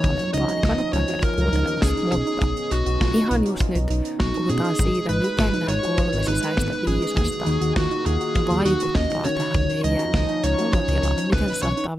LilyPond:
<<
  \new Staff \with { instrumentName = "Lead electric guitar" } { \time 4/4 \key cis \mixolydian \tempo 4 = 101 cis''8 dis''4 cis''8 ais'4 gis'8 gis'8~ | gis'8 fis'4 r4. fis'8 gis'8~ | gis'8 b'4 cis''4 b'4 gis'8 | gis'4 fis'8 gis'4 fis'8 dis''8 cis''8~ |
cis''8 dis''4 cis''8 cis''4 b'8 cis''8 | }
  \new Staff \with { instrumentName = "Synth arpeggio sound" } { \time 4/4 \key cis \mixolydian dis'8 dis'16 fis'16 eis'16 dis'16 eis'16 fis'16 eis'8 dis'8 cis'16 dis'16 cis'16 dis'16 | dis'8 dis'16 fis'16 eis'16 dis'16 eis'16 fis'16 eis'8 dis'8 b16 dis'16 cis'16 dis'16 | dis'8 dis'16 fis'16 eis'16 dis'16 eis'16 fis'16 eis'8 dis'8 b16 dis'16 cis'16 dis'16 | dis'8 dis'16 fis'16 eis'16 dis'16 eis'16 fis'16 eis'8 dis'8 cis'16 dis'16 cis'16 dis'16 |
dis'8 dis'16 fis'16 eis'16 dis'16 eis'16 fis'16 eis'8 dis'8 cis'16 dis'16 cis'16 dis'16 | }
  \new Staff \with { instrumentName = "Analog synth pad" } { \time 4/4 \key cis \mixolydian << { dis'1~ | dis'1 | b'1 | fis'1 |
dis'2.~ dis'8 cis'8 | } \\ { <eis cis'>2.~ <eis cis'>8 <b cis'>8~ | <b cis'>1 | gis1 | <dis ais>1 |
<eis cis'>2.~ <eis cis'>8 <dis b>8 | } >> }
  \new Staff \with { instrumentName = "Analog synth bass" } { \clef bass \time 4/4 \key cis \mixolydian cis,16 r16 cis,16 r16 cis,16 r16 cis,16 r8 cis,16 cis,16 r16 cis,16 r16 b,,16 r16 | b,,16 r16 b,,16 b,,16 b,,16 r16 b,,16 r8 b,,16 b,,16 r16 b,,16 r16 b,16 r16 | gis,,16 r16 gis,,16 r16 gis,,16 r16 gis,,16 r8 gis,,16 gis,,16 r16 gis,,16 r16 gis,,16 r16 | dis,16 r16 dis,16 dis,16 dis,16 r16 dis,16 r8 dis,16 dis,16 r16 dis,16 r16 dis16 r16 |
cis,16 r16 cis,16 r16 cis,16 r16 cis,16 r8 cis,16 cis,16 r16 cis,16 r16 b,,16 r16 | }
  \new DrumStaff \with { instrumentName = "Drums" } \drummode { \time 4/4 <hh bd>16 hh16 hh16 hh16 <bd sn>16 hh16 hh16 hh16 <hh bd>16 hh16 hh16 hh16 <bd sn>16 hh16 hh16 hh16 | <hh bd>16 hh16 hh16 hh16 <bd sn>16 hh16 hh16 hh16 <hh bd>16 hh16 hh16 hh16 <bd sn>16 hh16 hh16 hh16 | <hh bd>16 hh16 hh16 hh16 <bd sn>16 hh16 hh16 hh16 <hh bd>16 hh16 hh16 hh16 <bd sn>16 hh16 hh16 hh16 | <hh bd>16 hh16 hh16 hh16 <bd sn>16 hh16 hh16 hh16 <hh bd>16 hh16 hh16 hh16 <bd sn>16 hh16 hh16 hh16 |
<hh bd>16 hh16 hh16 hh16 <bd sn>16 hh16 hh16 hh16 <hh bd>16 hh16 hh16 hh16 <bd sn>16 hh16 hh16 hh16 | }
>>